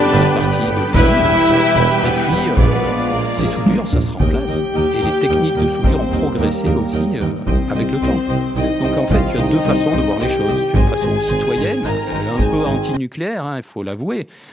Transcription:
Already playing: trombone section D3 G3, string section B3 D4 G4 B4, french horn section D4, cello section D4, violin section A4 D5, trumpet B4, flute section D5, viola section G5
0.12 tuba G1, double bass section G1, violin section G4, viola section B4
0.39 tuba G1, double bass section G1, viola section D4, violin section B4
0.67 double bass section G1, tuba G1, viola section G4, violin section A4
0.94 double bass section E1, tuba E1, trombone section E3 G3, cello section E4, french horn section E4, violin section B4 E5, trumpet B4, viola section B4 G5, flute section E5, string section E5, taiko
1.21 double bass section E1, tuba E1, viola section E4, violin section A4
1.49 double bass section E1, tuba E1, viola section G4, violin section G4
1.75 double bass section E1, tuba E1, violin section G4, viola section B4
2.03 tuba E1, double bass section E1, french horn section B3, cello section B3, viola section E4, flute section B4, violin section B4
2.29 double bass section E1, tuba E1, viola section G4
2.56 tuba A#1, double bass section A#1, trombone section F3 G#3, cello section B3, french horn section B3, string section D4 F4 G#4 F5, viola section G#4 D5, flute section B4, violin section B4 D5, trumpet D5, taiko
2.84 tuba A#1, double bass section A#1, viola section D4
3.11 double bass section A#1, tuba A#1, cello section A#3, french horn section A#3, viola section F4, flute section A#4, violin section A#4
3.38 double bass section A#1, tuba A#1, viola section G#4, taiko low-mid
3.65 tuba A#1, double bass section A#1, viola section D4, taiko high
3.93 tuba A#1, double bass section A#1, viola section F4, taiko low
4.20 tuba D#2, cello section D#2, double bass section D#2, trombone section G3 A#3, french horn section G4, viola section A#4 D#5, violin section G5, taiko
4.47 tuba D#2, cello section D#2, double bass section D#2, viola section A#4 D#5, violin section G5
4.74 tuba D#2, cello section D#2, double bass section D#2, viola section A#4 D#5, violin section G5
5.02 tuba D#2, cello section D#2, double bass section D#2, viola section A#4 D#5, violin section G5
5.29 tuba D#2, cello section D#2, double bass section D#2, viola section A#4 D#5, violin section G5
5.56 tuba D#2, cello section D#2, double bass section D#2, viola section A#4 D#5, violin section G5
5.82 cello section D#2, tuba D#2, double bass section D#2, french horn section C4, viola section A#4 D#5, violin section C5 G5, taiko
6.11 cello section D#2, double bass section D#2, tuba D#2, viola section A#4 D#5, violin section G5
6.38 tuba D#2, cello section D#2, double bass section D#2, french horn section A#3, violin section A#4 G5, viola section A#4 D#5
6.65 tuba D#2, cello section D#2, double bass section D#2, viola section A#4 D#5, violin section G5
6.93 tuba D#2, cello section D#2, double bass section D#2, viola section A#4 D#5, violin section G5
7.20 tuba D#2, cello section D#2, double bass section D#2, viola section A#4 D#5, violin section G5
7.47 tuba C2, double bass section C2, cello section C2, trombone section D#3 C4, french horn section C4, violin section C5 D#5 G5, viola section C5 D#5, taiko
7.75 double bass section C2, tuba C2, cello section C2, viola section C5 D#5, violin section D#5 G5
8.02 double bass section C2, tuba C2, cello section C2, viola section C5 D#5, violin section D#5 G5
8.28 double bass section C2, tuba C2, cello section C2, viola section C5 D#5, violin section D#5 G5
8.55 double bass section C2, cello section C2, tuba C2, french horn section D#4, viola section C5 D#5, violin section D#5 G5
8.83 double bass section C2, tuba C2, cello section C2, viola section C5 D#5, violin section D#5 G5
9.10 double bass section C2, cello section C2, tuba C2, french horn section F4, viola section C5 D#5, violin section D#5 F5 G5, taiko
9.37 cello section C2, double bass section C2, tuba C2, french horn section D#4, viola section C5 D#5, violin section D#5 G5
9.65 double bass section C2, cello section C2, tuba C2, viola section C5 D#5, violin section D#5 G5
9.93 cello section C2, double bass section C2, tuba C2, viola section C5 D#5, violin section D#5 G5
10.19 tuba C2, cello section C2, double bass section C2, french horn section G4, viola section C5 D#5, violin section D#5 G5
10.48 cello section C2, tuba C2, double bass section C2, viola section C5 D#5, violin section D#5 G5
10.74 double bass section G#1, tuba G#1, cello section G#2, trombone section D#3 C4, french horn section G#4, viola section C5, violin section D#5 G#5, taiko
11.01 double bass section G#1, tuba G#1, cello section G#2, viola section C5, violin section D#5 G#5
11.28 double bass section G#1, tuba G#1, cello section G#2, viola section C5, violin section D#5 G#5
11.57 double bass section G#1, tuba G#1, cello section G#2, viola section C5, violin section D#5 G#5
11.84 double bass section G#1, tuba G#1, cello section G#2, french horn section A#4, viola section C5, violin section D#5 G#5 A#5
12.10 double bass section G#1, tuba G#1, cello section G#2, viola section C5, violin section D#5 G#5
12.37 double bass section G#1, tuba G#1, cello section G#2, french horn section G#4, viola section C5, violin section D#5 G#5, taiko
12.65 tuba G#1, double bass section G#1, cello section G#2, viola section C5, violin section D#5 G#5
12.93 double bass section G#1, tuba G#1, cello section G#2, violin section D#5 G#5

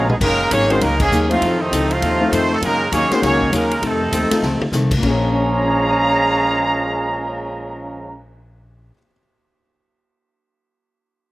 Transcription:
Already playing: upright bass A#1, saxophone section D#3 A#3 C#4 F4, hollow-body jazz guitar B3 F4 A#4
0.09 trombone section B2 F3 G#3, trumpet section B3 D#4 G#4, mid tom
0.20 upright bass F#1, trombone section C#3 D#3 A#3, hollow-body jazz guitar F#3 A#3 D#4 G#4, trumpet section G#3 C#4 D#4 A#4, kick, crash
0.51 upright bass G#1, trombone section D#3 A#3 C#4, hollow-body jazz guitar F#3 A#3 D#4 G#4, trumpet section A#3 D#4 G#4 C#5, kick, hi-hat pedal, ride
0.69 grand piano G#3 C#4 D#4 F#4 A#4, trumpet section G#3 C#4 F4 C5, trombone section C4, ride
0.81 upright bass C#2, trombone section C#3 D#3 A#3, hollow-body jazz guitar F#3 A#3 D#4 G#4, trumpet section G#3 C#4 D#4 A#4, kick, ride
0.98 trombone section C#3 D#3 G#3, trumpet section A#3 C#4 G#4, kick, crash
1.10 upright bass D#2, hollow-body jazz guitar F#3 A#3 D#4 G#4, hi-hat pedal
1.29 trombone section A2 C3 F3, grand piano A3 C4 D#4 F4 C5, trumpet section A3 C4 D#4 F4, ride
1.41 upright bass F2, hollow-body jazz guitar F3 C4 D#4 A4, kick, ride
1.60 trombone section A2 C3 D#3, trumpet section A3 C4 D#4
1.71 upright bass C#2, hollow-body jazz guitar F3 C4 D#4 A4, kick, hi-hat pedal, ride
1.90 trombone section A2 C3 F3, trumpet section A3 C4 D#4 F4, ride
2.02 upright bass D#2, hollow-body jazz guitar F3 C4 D#4 A4, kick, ride
2.21 grand piano A3 C4 D#4 F4 A4
2.32 upright bass F2, trombone section D#3 A3 C4, hollow-body jazz guitar F3 C4 D#4 A4, trumpet section A3 D#4 F4 C5, kick, hi-hat pedal, ride
2.50 trombone section C3 D#3 A3
2.54 trumpet section C4 D#4 A4
2.60 upright bass F#2, trombone section C#3 D#3 A#3, hollow-body jazz guitar F#3 A#3 D#4 G#4, kick, ride
2.65 trumpet section G#3 C#4 D#4 A#4
2.92 upright bass D#2, trombone section D#3 A#3 C#4, hollow-body jazz guitar F#3 A#3 D#4 G#4, trumpet section A#3 D#4 G#4 C#5, kick, hi-hat pedal, ride
3.11 trumpet section G#3 C#4 F4 C5, grand piano A#3 C#4 D#4 F#4 G#4, trombone section C4, muted upright bass stroke, snare, ride
3.22 upright bass C#2, trombone section D#3 A#3 C#4, hollow-body jazz guitar F#3 A#3 D#4 G#4, trumpet section A#3 D#4 G#4 C#5, kick, snare, ride
3.41 kick
3.52 upright bass D#2, trombone section C#3 D#3 A#3, hollow-body jazz guitar F#3 A#3 D#4 G#4, trumpet section G#3 C#4 D#4 A#4, kick, hi-hat pedal, ride
3.71 ride
3.81 hollow-body jazz guitar F2 D#3 A3 C4, upright bass F2, trombone section C3 D#3 A3, kick, ride
3.86 trumpet section C4 D#4 A4
4.12 upright bass D#2, hollow-body jazz guitar F2 D#3 A3 C4, kick, hi-hat pedal, ride
4.31 grand piano A3 C4 D#4 F4 A4, muted upright bass stroke, snare, ride
4.42 upright bass C#2, hollow-body jazz guitar F2 D#3 A3, snare
4.46 hollow-body jazz guitar C4
4.61 muted upright bass stroke, high tom
4.72 upright bass C2, hollow-body jazz guitar F2 D#3 A3 C4, snare, hi-hat pedal
4.91 kick, crash
4.97 grand piano A#2 A#3, trombone section F3 C#4, hollow-body jazz guitar A#3
5.02 upright bass A#1, trombone section A#2 G#3, grand piano C#4, hollow-body jazz guitar C#4, trumpet section G#4 C#5 F5 A#5, kick, crash
5.06 grand piano G#4 C#5, hollow-body jazz guitar G#4
5.21 cymbal swell
5.33 grand piano D#5
5.41 grand piano G#5
5.49 grand piano C6
5.58 grand piano D#6
5.68 grand piano G#6
5.79 grand piano C7
5.91 grand piano D#7

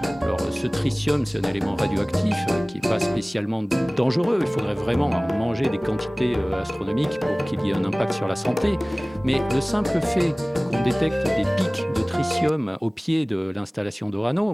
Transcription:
Already playing: upright bass A#1, upright piano C#3 G#3 C4
0.03 upright piano F5, high bongo, high conga, claves, maracas
0.20 upright bass D#2, upright piano C#5, high bongo, high conga, maracas
0.38 upright piano F3 G3 C#4, high bongo, high conga, maracas
0.56 high bongo, high conga, claves, maracas
0.73 upright bass G#1, high bongo, low bongo, high conga, maracas
0.91 high bongo, high conga, maracas
1.08 high bongo, high conga, claves, maracas
1.26 high conga, maracas
1.43 high bongo, high conga, maracas
1.61 upright bass D#2, upright piano G3 A#3 C4, high bongo, high conga, maracas
1.78 upright piano G#5, high bongo, high conga, low conga, claves, maracas
1.96 upright piano C5, high bongo, high conga, low conga, maracas
2.13 upright bass G2, upright piano D#5, high bongo, low bongo, high conga, maracas
2.31 upright piano G5, high bongo, high conga, claves, maracas
2.48 upright bass G1, upright piano D4 F4 G4, low bongo, high conga, claves, maracas
2.83 upright bass G1, upright piano D4 F4 G4, low bongo, high conga, claves, maracas
3.00 upright bass G1, upright piano D4 F4 G4, low bongo, high conga, claves, maracas
3.71 upright bass C2, upright piano A#3 C4 E4, low bongo, high conga, claves, maracas
3.89 high bongo, high conga, claves
4.07 upright piano A3 A4 C5, high conga
4.24 pan flute G4, high bongo, high conga
4.41 upright bass C2, upright piano A3 A4 C5, pan flute A4, high bongo, high conga
4.58 high bongo, high conga, low conga, claves
4.76 upright piano A3 A4 C5, high bongo, high conga
4.94 upright bass E2, high bongo, low bongo, high conga
5.11 upright piano E3 E4 E5, high bongo, high conga, claves
5.29 upright piano E3 E4 E5, high bongo, high conga
5.46 high conga
5.64 upright piano G3 G4 A#4, high bongo, high conga, claves
5.82 upright bass A1, upright piano G3 G4 A4, high bongo, high conga
5.99 high bongo, high conga
6.17 upright piano G3 G4 A4, high bongo, high conga, claves
6.34 upright bass D2, high bongo, low bongo, high conga
6.52 upright piano F3 F4 F5, high bongo, high conga
6.69 high bongo, high conga, claves
6.86 upright piano A3 A4 C5, high conga
7.04 pan flute C5, high bongo, high conga
7.21 upright bass F2, upright piano A3 A4 C5, pan flute D5, high bongo, high conga
7.39 high bongo, high conga, low conga, claves
7.56 upright piano A3 A4 C5, high bongo, high conga, low conga
7.74 upright bass A1, high bongo, low bongo, high conga
7.93 upright piano G3 G4 G5, high bongo, claves
8.10 upright piano G3 G4 G5, high bongo, high conga
8.28 high conga
8.45 upright piano C4 C5 D#5, high bongo, high conga, claves
8.57 high bongo
8.62 upright bass D2, upright piano A3 A4 C5, high conga
8.80 low bongo, high conga
8.92 low bongo
8.97 upright piano A3 A4 C5, high conga, claves
9.04 low bongo
9.15 upright bass G1, high conga
9.27 low bongo
9.33 upright piano G3 G4 G5, high conga
9.39 low bongo
9.50 high bongo, high conga, claves, maracas
9.68 upright piano A#3 A#4 D5, high conga, maracas
9.85 pan flute E5, high bongo, high conga, maracas
10.02 upright bass D2, upright piano A#3 A#4 D5, pan flute F5, high bongo, high conga, maracas
10.20 high bongo, high conga, low conga, claves, maracas
10.38 upright piano A#3 A#4 D5, high bongo, high conga, low conga, maracas
10.55 upright bass C2, high bongo, low bongo, high conga, maracas
10.73 upright piano G3 G4 G5, high bongo, high conga, claves, maracas
10.91 upright piano G3 G4 G5, pan flute D5, high bongo, high conga, maracas
11.08 pan flute C5, high conga
11.25 upright piano A#3 A#4 C5, pan flute E5, high bongo, high conga, claves, maracas
11.43 upright bass G2, upright piano A#3 A#4 C5, pan flute D5, high bongo, high conga, maracas
11.60 pan flute C5, high bongo, high conga, maracas
11.78 upright piano A#3 A#4 C5, high bongo, high conga, claves
11.95 upright bass F2, high bongo, low bongo, high conga, maracas
12.13 upright piano F3 F4 F5, high bongo, high conga, maracas
12.31 pan flute F5, high bongo, high conga, claves, maracas

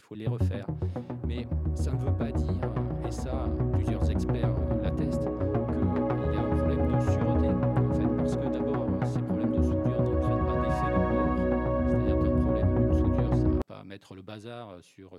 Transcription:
0.27 synth drone B1, synth arpeggio sound B2, analog synth pad B3 D#4 F#4 C#5
0.41 synth arpeggio sound F#2
0.54 synth arpeggio sound A#2
0.68 synth arpeggio sound D#2
0.82 synth arpeggio sound F#2
0.96 synth arpeggio sound B2
1.10 synth arpeggio sound B2
1.24 synth arpeggio sound D#2
1.38 synth arpeggio sound A#2
1.52 synth arpeggio sound D#2
1.65 synth arpeggio sound D#2
1.79 synth arpeggio sound D#2
1.93 synth arpeggio sound B2
2.07 synth arpeggio sound F#2
2.21 synth arpeggio sound A#2
2.35 synth arpeggio sound D#2
2.49 synth arpeggio sound F#2
2.63 synth arpeggio sound B2
2.76 synth arpeggio sound B2
2.90 synth arpeggio sound D#2
3.04 synth arpeggio sound A#2
3.18 synth arpeggio sound D#2
3.32 synth arpeggio sound D#2
3.46 synth arpeggio sound D#2
3.60 synth arpeggio sound B2
3.74 synth arpeggio sound F#2
3.88 synth arpeggio sound A#2
4.02 synth arpeggio sound D#2
4.15 synth arpeggio sound F#2
4.29 synth arpeggio sound B2
4.43 synth arpeggio sound B2
4.57 synth arpeggio sound D#2
4.71 synth arpeggio sound A#2, analog synth pad G#4
4.85 synth arpeggio sound D#2
4.99 synth arpeggio sound D#2
5.13 synth arpeggio sound D#2
5.26 synth arpeggio sound B2
5.40 synth arpeggio sound F#2
5.54 synth arpeggio sound A#2
5.68 synth arpeggio sound D#2
5.82 synth arpeggio sound F#2
5.96 synth arpeggio sound B2
6.10 synth arpeggio sound B2
6.24 synth arpeggio sound D#2
6.38 synth arpeggio sound A#2
6.52 synth arpeggio sound D#2
6.66 synth arpeggio sound D#2
6.80 synth arpeggio sound D#2
6.93 synth arpeggio sound B2
7.07 synth arpeggio sound F#2
7.21 synth arpeggio sound A#2
7.35 synth arpeggio sound D#2
7.49 synth arpeggio sound F#2
7.63 synth arpeggio sound B2
7.77 synth arpeggio sound B2
7.91 synth arpeggio sound D#2
8.05 synth arpeggio sound A#2
8.18 synth arpeggio sound D#2
8.32 synth arpeggio sound B2
8.46 synth arpeggio sound B2
8.60 synth arpeggio sound A#2
8.74 synth arpeggio sound B2
8.88 synth arpeggio sound F#2
9.02 synth arpeggio sound B2
9.16 synth drone B1, synth arpeggio sound B2, analog synth pad B3 D#4 F#4 C#5
9.30 synth arpeggio sound F#2
9.44 synth arpeggio sound A#2
9.57 synth arpeggio sound D#2
9.71 synth arpeggio sound F#2
9.85 synth arpeggio sound B2
9.99 synth arpeggio sound B2
10.13 synth arpeggio sound D#2
10.27 synth arpeggio sound A#2
10.41 synth arpeggio sound D#2
10.55 synth arpeggio sound D#2
10.69 synth arpeggio sound D#2
10.82 synth arpeggio sound B2
10.96 synth arpeggio sound F#2
11.10 synth arpeggio sound A#2
11.24 synth arpeggio sound D#2
11.38 synth arpeggio sound F#2
11.52 synth arpeggio sound B2
11.66 synth arpeggio sound B2
11.79 synth arpeggio sound D#2
11.93 synth arpeggio sound A#2
12.07 synth arpeggio sound D#2
12.21 synth arpeggio sound D#2
12.35 synth arpeggio sound D#2
12.49 synth arpeggio sound B2
12.63 synth arpeggio sound F#2
12.77 synth arpeggio sound A#2
12.90 synth arpeggio sound D#2
13.04 synth arpeggio sound F#2
13.18 synth arpeggio sound B2
13.32 synth arpeggio sound B2
13.46 synth arpeggio sound D#2

